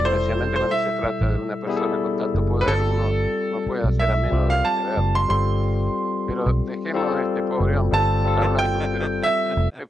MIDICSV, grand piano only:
0, 0, Header, 1, 2, 480
1, 0, Start_track
1, 0, Tempo, 656455
1, 35, Time_signature, 4, 2, 24, 8
1, 7098, End_track
2, 0, Start_track
2, 0, Title_t, "Grand piano"
2, 0, Program_c, 0, 0
2, 37, Note_on_c, 0, 72, 91
2, 396, Note_off_c, 0, 72, 0
2, 407, Note_on_c, 0, 72, 80
2, 520, Note_on_c, 0, 76, 85
2, 521, Note_off_c, 0, 72, 0
2, 1692, Note_off_c, 0, 76, 0
2, 1908, Note_on_c, 0, 71, 81
2, 1957, Note_off_c, 0, 71, 0
2, 1958, Note_on_c, 0, 69, 98
2, 2650, Note_off_c, 0, 69, 0
2, 2921, Note_on_c, 0, 76, 85
2, 3290, Note_on_c, 0, 77, 83
2, 3302, Note_off_c, 0, 76, 0
2, 3398, Note_on_c, 0, 81, 87
2, 3404, Note_off_c, 0, 77, 0
2, 3767, Note_on_c, 0, 84, 92
2, 3780, Note_off_c, 0, 81, 0
2, 3864, Note_off_c, 0, 84, 0
2, 3875, Note_on_c, 0, 84, 96
2, 5289, Note_off_c, 0, 84, 0
2, 5803, Note_on_c, 0, 81, 102
2, 6252, Note_off_c, 0, 81, 0
2, 6278, Note_on_c, 0, 79, 103
2, 6729, Note_off_c, 0, 79, 0
2, 6752, Note_on_c, 0, 76, 101
2, 7098, Note_off_c, 0, 76, 0
2, 7098, End_track
0, 0, End_of_file